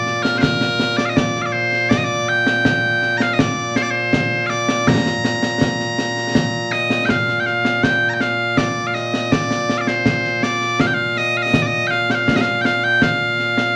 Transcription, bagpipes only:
0.00 13.76 A#2 medium
0.00 0.23 D5 medium
0.23 0.38 A#4 medium
0.38 0.97 A#4 medium
0.38 0.42 C5 medium
0.97 1.05 D5 medium
1.05 1.16 D#5 medium
1.05 1.09 F5 medium
1.16 1.42 D5 medium
1.42 1.46 F5 medium
1.46 1.52 D5 medium
1.52 1.89 C5 medium
1.89 1.97 D5 medium
1.97 2.04 D#5 medium
2.04 2.28 D5 medium
2.29 3.18 G5 loud
3.18 3.22 A#5 medium
3.22 3.33 F5 medium
3.33 3.39 D#5 medium
3.39 3.76 D5 medium
3.76 3.82 C5 loud
3.83 3.91 D5 medium
3.91 4.46 C5 loud
4.46 4.88 D5 medium
4.46 4.50 F5 medium
4.88 6.72 A#5 loud
6.72 7.05 D#5 medium
7.05 7.10 G5 medium
7.10 7.40 F5 medium
7.40 7.46 G5 medium
7.46 7.83 F5 medium
7.83 8.09 G5 medium
8.09 8.14 A#5 medium
8.14 8.21 G5 medium
8.21 8.58 F5 medium
8.58 8.87 D5 medium
8.87 8.94 F5 medium
8.94 9.32 D#5 medium
9.32 9.78 D5 medium
9.78 9.88 D5 medium
9.78 9.81 F5 medium
9.88 10.43 C5 medium
10.43 10.80 D5 medium
10.80 10.87 F5 medium
10.87 10.94 G5 medium
10.94 11.17 F5 medium
11.17 11.37 D#5 medium
11.37 11.42 F5 medium
11.42 11.62 D#5 medium
11.62 11.66 D5 medium
11.66 11.87 D#5 loud
11.87 12.11 F5 loud
11.87 11.91 G5 loud
12.11 12.36 F5 loud
12.11 12.15 G5 medium
12.36 12.41 D#5 medium
12.41 12.61 F5 medium
12.61 12.65 G5 medium
12.65 12.84 F5 medium
12.84 13.03 G5 loud
13.03 13.76 F5 medium

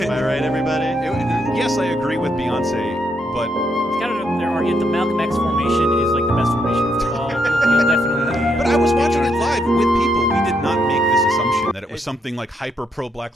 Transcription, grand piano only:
0.04 0.39 C2 soft
0.40 1.08 C4 soft
0.40 1.08 D4 soft
0.40 1.08 D#4 soft
0.40 1.08 C5 soft
1.13 1.46 A#1 medium
1.47 2.13 C4 soft
1.47 2.13 D#4 soft
1.47 2.13 G#4 soft
1.47 2.13 C5 soft
2.17 2.50 F2 soft
2.51 3.50 A3 soft
2.51 3.51 D4 soft
2.51 3.51 G4 soft
2.51 3.51 C5 soft
3.54 4.21 A3 soft
3.54 4.21 D4 soft
3.54 4.21 G4 soft
3.54 4.21 C5 soft
4.24 4.59 F2 soft
4.60 5.27 G#3 soft
4.60 5.27 F4 soft
4.60 5.27 G4 soft
4.60 5.27 C5 soft
5.30 5.63 D#2 medium
5.64 6.26 A#3 soft
5.64 6.26 F4 soft
5.64 6.26 G#4 soft
5.64 6.27 C#5 soft
6.29 6.62 A#1 medium
6.63 7.60 A#3 soft
6.63 7.60 D4 soft
6.63 7.60 G4 soft
6.63 7.61 C5 soft
7.64 8.26 A#3 soft
7.64 8.26 D4 soft
7.64 8.26 G4 soft
7.64 8.27 C5 medium
8.30 8.63 D#2 medium
8.65 9.61 A#3 soft
8.65 9.61 F4 soft
8.65 9.62 G4 soft
8.65 9.62 A#4 soft
9.66 10.27 A#3 soft
9.66 10.27 F4 soft
9.66 10.27 G4 soft
9.66 10.28 A#4 soft
10.30 10.62 G2 medium
10.64 11.62 A3 soft
10.64 11.62 F4 soft
10.64 11.62 G4 soft
10.64 11.63 C5 soft
11.66 11.71 A3 soft
11.66 11.71 F4 soft
11.66 11.71 G4 medium
11.66 11.71 C5 medium

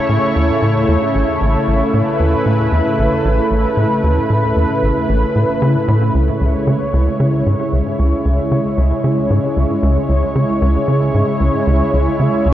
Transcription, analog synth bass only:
0.09 0.18 A2 medium
0.36 0.51 D#2 medium
0.62 0.85 A2 medium
0.88 0.97 E2 medium
1.15 1.24 A1 medium
1.41 1.56 A1 loud
1.67 1.82 A1 medium
1.94 2.03 A2 medium
2.20 2.35 D#2 medium
2.46 2.69 A2 medium
2.72 2.81 E2 medium
2.99 3.08 A1 medium
3.25 3.40 A1 loud
3.51 3.66 A1 medium
3.77 3.87 A2 medium
4.04 4.19 D#2 medium
4.30 4.53 A2 medium
4.56 4.66 E2 medium
4.83 4.92 A1 medium
5.09 5.24 A1 loud
5.36 5.45 A2 medium
5.62 5.77 C#3 medium
5.88 6.11 A2 loud
6.14 6.30 C#2 loud
6.41 6.56 C#2 medium
6.67 6.76 C#3 medium
6.93 7.08 C#2 loud
7.20 7.42 C#3 medium
7.46 7.55 G#2 medium
7.72 7.81 C#2 medium
7.99 8.14 C#2 medium
8.25 8.40 C#2 medium
8.51 8.60 C#3 medium
8.78 8.93 C#2 medium
9.04 9.27 C#3 medium
9.30 9.39 G#2 medium
9.57 9.66 C#2 medium
9.83 9.98 C#2 loud
10.09 10.24 C#2 medium
10.35 10.45 C#3 medium
10.62 10.77 C#2 loud
10.88 11.11 C#3 medium
11.14 11.24 G#2 medium
11.40 11.50 C#2 medium
11.67 11.82 C#2 loud
11.93 12.08 C#2 medium
12.19 12.29 C#3 medium
12.46 12.53 C#2 medium

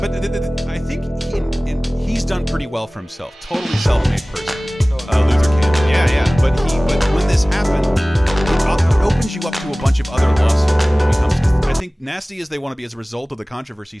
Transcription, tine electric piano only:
3.86 4.06 D4 loud
3.86 4.06 F#4 medium
3.86 4.06 G4 medium
3.86 4.06 B4 loud
5.12 5.58 D4 medium
5.12 5.58 F#4 medium
5.12 5.58 G4 medium
5.12 5.58 E5 loud
5.63 5.88 D4 medium
5.63 5.88 F#4 medium
5.63 5.88 G4 medium
5.63 5.89 B4 loud
5.94 6.05 D4 loud
5.94 6.05 F#4 medium
5.94 6.05 G4 medium
5.94 6.05 B4 loud
6.07 6.27 D4 medium
6.07 6.27 F#4 medium
6.07 6.27 G4 medium
6.07 6.27 B4 medium
6.38 6.59 D4 loud
6.38 6.59 F#4 medium
6.38 6.59 G4 medium
6.38 6.59 B4 loud
7.65 8.11 D4 medium
7.65 8.11 F#4 medium
7.65 8.11 G4 medium
7.65 8.11 E5 loud
8.16 8.41 D4 medium
8.16 8.41 F#4 medium
8.16 8.41 G4 medium
8.16 8.41 B4 loud
8.47 8.58 D4 medium
8.47 8.58 F#4 medium
8.47 8.58 G4 medium
8.47 8.58 B4 loud
8.60 8.80 D4 medium
8.60 8.80 F#4 medium
8.60 8.80 G4 medium
8.60 8.80 B4 medium
8.91 9.12 D4 loud
8.91 9.11 F#4 medium
8.91 9.11 G4 medium
8.91 9.11 B4 loud
10.18 10.64 D4 medium
10.18 10.64 F#4 medium
10.18 10.63 G4 medium
10.18 10.63 E5 loud
10.68 10.94 D4 medium
10.68 10.94 F#4 medium
10.68 10.94 G4 medium
10.68 10.94 B4 loud
11.00 11.11 D4 medium
11.00 11.10 F#4 medium
11.00 11.10 G4 medium
11.00 11.10 B4 loud
11.13 11.33 D4 medium
11.13 11.33 F#4 medium
11.13 11.33 G4 medium
11.13 11.33 B4 medium
11.44 11.64 D4 medium
11.44 11.64 F#4 medium
11.44 11.64 G4 medium
11.44 11.64 B4 loud

